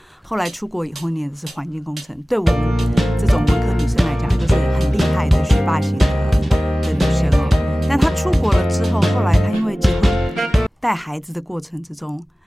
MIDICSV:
0, 0, Header, 1, 7, 480
1, 0, Start_track
1, 0, Key_signature, -2, "major"
1, 0, Tempo, 504202
1, 431, Time_signature, 4, 2, 24, 8
1, 10154, End_track
2, 0, Start_track
2, 0, Title_t, "Grand piano"
2, 0, Program_c, 0, 0
2, 2343, Note_on_c, 0, 58, 94
2, 2350, Note_on_c, 0, 65, 82
2, 2352, Note_on_c, 0, 46, 60
2, 2354, Note_on_c, 0, 69, 77
2, 2358, Note_on_c, 0, 74, 100
2, 2676, Note_off_c, 0, 58, 0
2, 2679, Note_off_c, 0, 65, 0
2, 2681, Note_off_c, 0, 69, 0
2, 2683, Note_off_c, 0, 74, 0
2, 2829, Note_on_c, 0, 58, 74
2, 2833, Note_on_c, 0, 65, 68
2, 2836, Note_on_c, 0, 69, 63
2, 2843, Note_on_c, 0, 72, 79
2, 3004, Note_off_c, 0, 58, 0
2, 3007, Note_off_c, 0, 65, 0
2, 3008, Note_off_c, 0, 69, 0
2, 3012, Note_off_c, 0, 72, 0
2, 3095, Note_off_c, 0, 46, 0
2, 3128, Note_on_c, 0, 58, 72
2, 3132, Note_on_c, 0, 65, 60
2, 3137, Note_on_c, 0, 69, 66
2, 3137, Note_on_c, 0, 74, 76
2, 3236, Note_off_c, 0, 58, 0
2, 3238, Note_off_c, 0, 65, 0
2, 3240, Note_off_c, 0, 69, 0
2, 3241, Note_off_c, 0, 74, 0
2, 3317, Note_on_c, 0, 58, 78
2, 3319, Note_on_c, 0, 65, 71
2, 3328, Note_on_c, 0, 69, 68
2, 3329, Note_on_c, 0, 77, 84
2, 3643, Note_off_c, 0, 58, 0
2, 3644, Note_off_c, 0, 65, 0
2, 3649, Note_off_c, 0, 69, 0
2, 3649, Note_off_c, 0, 77, 0
2, 3798, Note_on_c, 0, 58, 83
2, 3798, Note_on_c, 0, 65, 70
2, 3807, Note_on_c, 0, 69, 71
2, 3809, Note_on_c, 0, 74, 90
2, 4124, Note_off_c, 0, 58, 0
2, 4124, Note_off_c, 0, 65, 0
2, 4128, Note_off_c, 0, 69, 0
2, 4129, Note_off_c, 0, 74, 0
2, 4287, Note_on_c, 0, 60, 96
2, 4291, Note_on_c, 0, 48, 67
2, 4293, Note_on_c, 0, 67, 84
2, 4294, Note_on_c, 0, 70, 82
2, 4302, Note_on_c, 0, 75, 96
2, 4609, Note_off_c, 0, 60, 0
2, 4612, Note_off_c, 0, 67, 0
2, 4612, Note_off_c, 0, 70, 0
2, 4616, Note_off_c, 0, 75, 0
2, 4759, Note_on_c, 0, 60, 75
2, 4763, Note_on_c, 0, 67, 72
2, 4767, Note_on_c, 0, 70, 69
2, 4774, Note_on_c, 0, 75, 87
2, 4930, Note_off_c, 0, 60, 0
2, 4933, Note_off_c, 0, 67, 0
2, 4934, Note_off_c, 0, 70, 0
2, 4938, Note_off_c, 0, 75, 0
2, 5025, Note_off_c, 0, 48, 0
2, 5059, Note_on_c, 0, 60, 68
2, 5061, Note_on_c, 0, 67, 63
2, 5064, Note_on_c, 0, 70, 62
2, 5072, Note_on_c, 0, 75, 78
2, 5163, Note_off_c, 0, 60, 0
2, 5163, Note_off_c, 0, 67, 0
2, 5165, Note_off_c, 0, 70, 0
2, 5169, Note_off_c, 0, 75, 0
2, 5229, Note_on_c, 0, 60, 78
2, 5229, Note_on_c, 0, 67, 67
2, 5237, Note_on_c, 0, 70, 68
2, 5239, Note_on_c, 0, 77, 86
2, 5560, Note_off_c, 0, 60, 0
2, 5560, Note_off_c, 0, 67, 0
2, 5564, Note_off_c, 0, 70, 0
2, 5565, Note_off_c, 0, 77, 0
2, 5712, Note_on_c, 0, 67, 71
2, 5713, Note_on_c, 0, 60, 85
2, 5720, Note_on_c, 0, 70, 75
2, 5723, Note_on_c, 0, 75, 91
2, 6041, Note_off_c, 0, 67, 0
2, 6042, Note_off_c, 0, 60, 0
2, 6045, Note_off_c, 0, 70, 0
2, 6047, Note_off_c, 0, 75, 0
2, 6192, Note_on_c, 0, 60, 93
2, 6196, Note_on_c, 0, 67, 82
2, 6201, Note_on_c, 0, 70, 90
2, 6202, Note_on_c, 0, 51, 64
2, 6206, Note_on_c, 0, 75, 97
2, 6521, Note_off_c, 0, 60, 0
2, 6523, Note_off_c, 0, 67, 0
2, 6525, Note_off_c, 0, 70, 0
2, 6528, Note_off_c, 0, 75, 0
2, 6667, Note_on_c, 0, 60, 78
2, 6673, Note_on_c, 0, 67, 71
2, 6676, Note_on_c, 0, 70, 65
2, 6679, Note_on_c, 0, 75, 81
2, 6844, Note_off_c, 0, 60, 0
2, 6847, Note_off_c, 0, 67, 0
2, 6849, Note_off_c, 0, 70, 0
2, 6850, Note_off_c, 0, 75, 0
2, 6940, Note_off_c, 0, 51, 0
2, 6970, Note_on_c, 0, 60, 71
2, 6975, Note_on_c, 0, 67, 61
2, 6976, Note_on_c, 0, 70, 70
2, 6979, Note_on_c, 0, 74, 78
2, 7077, Note_off_c, 0, 60, 0
2, 7080, Note_off_c, 0, 67, 0
2, 7081, Note_off_c, 0, 70, 0
2, 7082, Note_off_c, 0, 74, 0
2, 7151, Note_on_c, 0, 60, 77
2, 7157, Note_on_c, 0, 67, 69
2, 7164, Note_on_c, 0, 70, 69
2, 7167, Note_on_c, 0, 75, 90
2, 7480, Note_off_c, 0, 60, 0
2, 7482, Note_off_c, 0, 67, 0
2, 7486, Note_off_c, 0, 70, 0
2, 7487, Note_off_c, 0, 75, 0
2, 7634, Note_on_c, 0, 60, 80
2, 7639, Note_on_c, 0, 67, 79
2, 7641, Note_on_c, 0, 70, 80
2, 7644, Note_on_c, 0, 75, 89
2, 7960, Note_off_c, 0, 60, 0
2, 7963, Note_off_c, 0, 67, 0
2, 7964, Note_off_c, 0, 70, 0
2, 7965, Note_off_c, 0, 75, 0
2, 8119, Note_on_c, 0, 60, 91
2, 8122, Note_on_c, 0, 65, 85
2, 8126, Note_on_c, 0, 69, 83
2, 8130, Note_on_c, 0, 75, 96
2, 8442, Note_off_c, 0, 60, 0
2, 8444, Note_off_c, 0, 65, 0
2, 8446, Note_off_c, 0, 69, 0
2, 8448, Note_off_c, 0, 75, 0
2, 8591, Note_on_c, 0, 60, 73
2, 8596, Note_on_c, 0, 65, 68
2, 8599, Note_on_c, 0, 75, 81
2, 8601, Note_on_c, 0, 69, 64
2, 8764, Note_off_c, 0, 60, 0
2, 8766, Note_off_c, 0, 65, 0
2, 8768, Note_off_c, 0, 75, 0
2, 8769, Note_off_c, 0, 69, 0
2, 8883, Note_on_c, 0, 60, 71
2, 8890, Note_on_c, 0, 65, 64
2, 8895, Note_on_c, 0, 69, 64
2, 8899, Note_on_c, 0, 75, 77
2, 8991, Note_off_c, 0, 60, 0
2, 8995, Note_off_c, 0, 65, 0
2, 8998, Note_off_c, 0, 69, 0
2, 9000, Note_off_c, 0, 75, 0
2, 9361, Note_on_c, 0, 60, 93
2, 9367, Note_on_c, 0, 65, 92
2, 9371, Note_on_c, 0, 69, 84
2, 9377, Note_on_c, 0, 72, 92
2, 9488, Note_off_c, 0, 60, 0
2, 9492, Note_off_c, 0, 65, 0
2, 9494, Note_off_c, 0, 69, 0
2, 9497, Note_off_c, 0, 72, 0
2, 9545, Note_on_c, 0, 60, 97
2, 9548, Note_on_c, 0, 65, 97
2, 9555, Note_on_c, 0, 69, 99
2, 9561, Note_on_c, 0, 77, 96
2, 9750, Note_off_c, 0, 60, 0
2, 9751, Note_off_c, 0, 65, 0
2, 9755, Note_off_c, 0, 69, 0
2, 9759, Note_off_c, 0, 77, 0
2, 10022, Note_on_c, 0, 58, 59
2, 10028, Note_on_c, 0, 46, 55
2, 10030, Note_on_c, 0, 65, 57
2, 10031, Note_on_c, 0, 69, 62
2, 10037, Note_on_c, 0, 74, 71
2, 10154, Note_off_c, 0, 46, 0
2, 10154, Note_off_c, 0, 58, 0
2, 10154, Note_off_c, 0, 65, 0
2, 10154, Note_off_c, 0, 69, 0
2, 10154, Note_off_c, 0, 74, 0
2, 10154, End_track
3, 0, Start_track
3, 0, Title_t, "Saxophone section"
3, 0, Program_c, 1, 65
3, 9852, Note_on_c, 1, 70, 97
3, 10019, Note_off_c, 1, 70, 0
3, 10033, Note_on_c, 1, 69, 96
3, 10045, Note_on_c, 1, 65, 73
3, 10049, Note_on_c, 1, 62, 72
3, 10154, Note_off_c, 1, 62, 0
3, 10154, Note_off_c, 1, 65, 0
3, 10154, Note_off_c, 1, 69, 0
3, 10154, End_track
4, 0, Start_track
4, 0, Title_t, "Tenor saxophone"
4, 0, Program_c, 2, 66
4, 9875, Note_on_c, 2, 58, 95
4, 9950, Note_off_c, 2, 58, 0
4, 10035, Note_on_c, 2, 57, 98
4, 10154, Note_off_c, 2, 57, 0
4, 10154, End_track
5, 0, Start_track
5, 0, Title_t, "Tonewheel organ"
5, 0, Program_c, 3, 16
5, 2348, Note_on_c, 3, 57, 54
5, 2352, Note_on_c, 3, 50, 59
5, 2353, Note_on_c, 3, 58, 53
5, 2355, Note_on_c, 3, 53, 52
5, 2356, Note_on_c, 3, 65, 67
5, 4255, Note_off_c, 3, 57, 0
5, 4257, Note_off_c, 3, 50, 0
5, 4258, Note_off_c, 3, 53, 0
5, 4259, Note_off_c, 3, 65, 0
5, 4282, Note_on_c, 3, 51, 56
5, 4284, Note_on_c, 3, 55, 51
5, 4285, Note_on_c, 3, 67, 61
5, 4288, Note_on_c, 3, 60, 53
5, 6159, Note_off_c, 3, 58, 0
5, 6208, Note_on_c, 3, 58, 54
5, 8079, Note_off_c, 3, 51, 0
5, 8080, Note_off_c, 3, 55, 0
5, 8081, Note_off_c, 3, 67, 0
5, 8101, Note_off_c, 3, 58, 0
5, 8105, Note_on_c, 3, 51, 61
5, 8108, Note_on_c, 3, 53, 52
5, 8110, Note_on_c, 3, 65, 66
5, 8119, Note_on_c, 3, 57, 58
5, 9996, Note_off_c, 3, 60, 0
5, 10005, Note_off_c, 3, 51, 0
5, 10007, Note_off_c, 3, 53, 0
5, 10007, Note_off_c, 3, 65, 0
5, 10012, Note_off_c, 3, 57, 0
5, 10154, End_track
6, 0, Start_track
6, 0, Title_t, "Fingered electric bass"
6, 0, Program_c, 4, 33
6, 2355, Note_on_c, 4, 34, 89
6, 2764, Note_off_c, 4, 34, 0
6, 2829, Note_on_c, 4, 33, 77
6, 3240, Note_off_c, 4, 33, 0
6, 3318, Note_on_c, 4, 34, 92
6, 3726, Note_off_c, 4, 34, 0
6, 3797, Note_on_c, 4, 34, 81
6, 4051, Note_off_c, 4, 34, 0
6, 4099, Note_on_c, 4, 35, 84
6, 4252, Note_off_c, 4, 35, 0
6, 4280, Note_on_c, 4, 36, 93
6, 4688, Note_off_c, 4, 36, 0
6, 4759, Note_on_c, 4, 39, 81
6, 5167, Note_off_c, 4, 39, 0
6, 5245, Note_on_c, 4, 43, 99
6, 5650, Note_off_c, 4, 43, 0
6, 5720, Note_on_c, 4, 37, 77
6, 5973, Note_off_c, 4, 37, 0
6, 6023, Note_on_c, 4, 38, 79
6, 6174, Note_off_c, 4, 38, 0
6, 6201, Note_on_c, 4, 39, 90
6, 6608, Note_off_c, 4, 39, 0
6, 6680, Note_on_c, 4, 36, 82
6, 6932, Note_off_c, 4, 36, 0
6, 6973, Note_on_c, 4, 38, 76
6, 7129, Note_off_c, 4, 38, 0
6, 7157, Note_on_c, 4, 39, 95
6, 7564, Note_off_c, 4, 39, 0
6, 7638, Note_on_c, 4, 39, 77
6, 7890, Note_off_c, 4, 39, 0
6, 7937, Note_on_c, 4, 40, 79
6, 8090, Note_off_c, 4, 40, 0
6, 8116, Note_on_c, 4, 41, 98
6, 8599, Note_off_c, 4, 41, 0
6, 8599, Note_on_c, 4, 43, 82
6, 9004, Note_off_c, 4, 43, 0
6, 9369, Note_on_c, 4, 29, 92
6, 9492, Note_off_c, 4, 29, 0
6, 9554, Note_on_c, 4, 29, 87
6, 9755, Note_off_c, 4, 29, 0
6, 10038, Note_on_c, 4, 34, 80
6, 10154, Note_off_c, 4, 34, 0
6, 10154, End_track
7, 0, Start_track
7, 0, Title_t, "Drums"
7, 432, Note_on_c, 9, 42, 50
7, 527, Note_off_c, 9, 42, 0
7, 911, Note_on_c, 9, 42, 51
7, 1006, Note_off_c, 9, 42, 0
7, 1395, Note_on_c, 9, 42, 53
7, 1490, Note_off_c, 9, 42, 0
7, 1872, Note_on_c, 9, 42, 56
7, 1967, Note_off_c, 9, 42, 0
7, 2347, Note_on_c, 9, 42, 66
7, 2352, Note_on_c, 9, 36, 92
7, 2443, Note_off_c, 9, 42, 0
7, 2448, Note_off_c, 9, 36, 0
7, 2654, Note_on_c, 9, 42, 73
7, 2749, Note_off_c, 9, 42, 0
7, 2827, Note_on_c, 9, 42, 83
7, 2832, Note_on_c, 9, 38, 105
7, 2922, Note_off_c, 9, 42, 0
7, 2927, Note_off_c, 9, 38, 0
7, 3128, Note_on_c, 9, 36, 74
7, 3128, Note_on_c, 9, 42, 71
7, 3223, Note_off_c, 9, 36, 0
7, 3223, Note_off_c, 9, 42, 0
7, 3306, Note_on_c, 9, 42, 82
7, 3317, Note_on_c, 9, 36, 93
7, 3401, Note_off_c, 9, 42, 0
7, 3412, Note_off_c, 9, 36, 0
7, 3610, Note_on_c, 9, 42, 58
7, 3705, Note_off_c, 9, 42, 0
7, 3788, Note_on_c, 9, 42, 94
7, 3796, Note_on_c, 9, 38, 112
7, 3800, Note_on_c, 9, 36, 97
7, 3883, Note_off_c, 9, 42, 0
7, 3891, Note_off_c, 9, 38, 0
7, 3895, Note_off_c, 9, 36, 0
7, 4096, Note_on_c, 9, 42, 70
7, 4099, Note_on_c, 9, 36, 76
7, 4183, Note_on_c, 9, 38, 34
7, 4191, Note_off_c, 9, 42, 0
7, 4194, Note_off_c, 9, 36, 0
7, 4270, Note_on_c, 9, 42, 73
7, 4279, Note_off_c, 9, 38, 0
7, 4279, Note_on_c, 9, 36, 93
7, 4365, Note_off_c, 9, 42, 0
7, 4374, Note_off_c, 9, 36, 0
7, 4577, Note_on_c, 9, 42, 68
7, 4673, Note_off_c, 9, 42, 0
7, 4749, Note_on_c, 9, 42, 89
7, 4754, Note_on_c, 9, 38, 101
7, 4844, Note_off_c, 9, 42, 0
7, 4849, Note_off_c, 9, 38, 0
7, 5056, Note_on_c, 9, 36, 77
7, 5058, Note_on_c, 9, 42, 66
7, 5151, Note_off_c, 9, 36, 0
7, 5153, Note_off_c, 9, 42, 0
7, 5233, Note_on_c, 9, 42, 82
7, 5244, Note_on_c, 9, 36, 100
7, 5329, Note_off_c, 9, 42, 0
7, 5339, Note_off_c, 9, 36, 0
7, 5544, Note_on_c, 9, 42, 62
7, 5639, Note_off_c, 9, 42, 0
7, 5712, Note_on_c, 9, 42, 101
7, 5720, Note_on_c, 9, 38, 105
7, 5723, Note_on_c, 9, 36, 86
7, 5808, Note_off_c, 9, 42, 0
7, 5815, Note_off_c, 9, 38, 0
7, 5818, Note_off_c, 9, 36, 0
7, 6020, Note_on_c, 9, 42, 68
7, 6021, Note_on_c, 9, 36, 80
7, 6109, Note_on_c, 9, 38, 34
7, 6115, Note_off_c, 9, 42, 0
7, 6117, Note_off_c, 9, 36, 0
7, 6197, Note_on_c, 9, 42, 70
7, 6202, Note_on_c, 9, 36, 98
7, 6204, Note_off_c, 9, 38, 0
7, 6292, Note_off_c, 9, 42, 0
7, 6297, Note_off_c, 9, 36, 0
7, 6499, Note_on_c, 9, 38, 32
7, 6502, Note_on_c, 9, 42, 70
7, 6594, Note_off_c, 9, 38, 0
7, 6597, Note_off_c, 9, 42, 0
7, 6665, Note_on_c, 9, 42, 86
7, 6670, Note_on_c, 9, 38, 101
7, 6760, Note_off_c, 9, 42, 0
7, 6765, Note_off_c, 9, 38, 0
7, 6968, Note_on_c, 9, 42, 72
7, 6973, Note_on_c, 9, 36, 74
7, 7063, Note_off_c, 9, 42, 0
7, 7068, Note_off_c, 9, 36, 0
7, 7148, Note_on_c, 9, 42, 84
7, 7157, Note_on_c, 9, 36, 104
7, 7243, Note_off_c, 9, 42, 0
7, 7253, Note_off_c, 9, 36, 0
7, 7447, Note_on_c, 9, 42, 59
7, 7542, Note_off_c, 9, 42, 0
7, 7630, Note_on_c, 9, 42, 100
7, 7638, Note_on_c, 9, 38, 113
7, 7639, Note_on_c, 9, 36, 89
7, 7725, Note_off_c, 9, 42, 0
7, 7733, Note_off_c, 9, 38, 0
7, 7734, Note_off_c, 9, 36, 0
7, 7929, Note_on_c, 9, 42, 68
7, 7934, Note_on_c, 9, 36, 81
7, 8024, Note_on_c, 9, 38, 35
7, 8025, Note_off_c, 9, 42, 0
7, 8029, Note_off_c, 9, 36, 0
7, 8107, Note_on_c, 9, 42, 69
7, 8114, Note_on_c, 9, 36, 99
7, 8119, Note_off_c, 9, 38, 0
7, 8202, Note_off_c, 9, 42, 0
7, 8210, Note_off_c, 9, 36, 0
7, 8412, Note_on_c, 9, 38, 29
7, 8415, Note_on_c, 9, 42, 67
7, 8507, Note_off_c, 9, 38, 0
7, 8510, Note_off_c, 9, 42, 0
7, 8586, Note_on_c, 9, 42, 89
7, 8591, Note_on_c, 9, 38, 99
7, 8682, Note_off_c, 9, 42, 0
7, 8687, Note_off_c, 9, 38, 0
7, 8886, Note_on_c, 9, 42, 72
7, 8887, Note_on_c, 9, 36, 76
7, 8981, Note_off_c, 9, 42, 0
7, 8983, Note_off_c, 9, 36, 0
7, 9372, Note_on_c, 9, 36, 99
7, 9375, Note_on_c, 9, 38, 91
7, 9375, Note_on_c, 9, 49, 76
7, 9467, Note_off_c, 9, 36, 0
7, 9470, Note_off_c, 9, 38, 0
7, 9470, Note_off_c, 9, 49, 0
7, 9551, Note_on_c, 9, 38, 101
7, 9551, Note_on_c, 9, 49, 76
7, 9553, Note_on_c, 9, 36, 100
7, 9646, Note_off_c, 9, 38, 0
7, 9646, Note_off_c, 9, 49, 0
7, 9649, Note_off_c, 9, 36, 0
7, 10034, Note_on_c, 9, 36, 94
7, 10036, Note_on_c, 9, 42, 68
7, 10129, Note_off_c, 9, 36, 0
7, 10131, Note_off_c, 9, 42, 0
7, 10154, End_track
0, 0, End_of_file